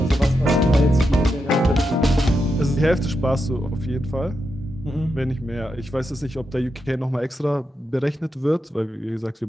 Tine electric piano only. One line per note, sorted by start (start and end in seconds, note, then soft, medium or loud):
0.45 1.01 C3 medium
0.45 1.01 F3 medium
0.45 1.01 A#3 medium
0.45 1.01 D#4 medium
1.12 1.22 C3 medium
1.12 1.23 F3 medium
1.12 1.23 A#3 medium
1.12 1.23 D#4 medium
1.24 1.31 A#3 soft
1.24 1.31 D4 soft
1.49 1.72 C3 medium
1.49 1.72 F3 medium
1.49 1.72 A#3 medium
1.49 1.72 C4 loud
1.49 1.74 G#5 medium
1.76 1.83 A#3 soft
1.76 1.83 C4 soft
1.76 2.24 F5 medium
1.91 2.12 C3 medium
1.91 2.12 F3 medium
1.91 2.12 A#3 medium
1.91 2.12 D#4 medium
2.16 2.21 A#3 soft
2.16 2.22 D#4 soft
2.25 6.86 C3 medium
2.25 6.88 F3 medium
2.25 6.90 A#3 soft
2.29 6.91 D4 medium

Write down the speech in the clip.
Also was, was ist denn da jetzt die, der, der Unterschied? Also die Hälfte sparst du auf jeden Fall. Mhm. wenn nicht mehr. Ich weiß jetzt nicht, ob der UK nochmal extra berechnet wird, weil, wie gesagt, wir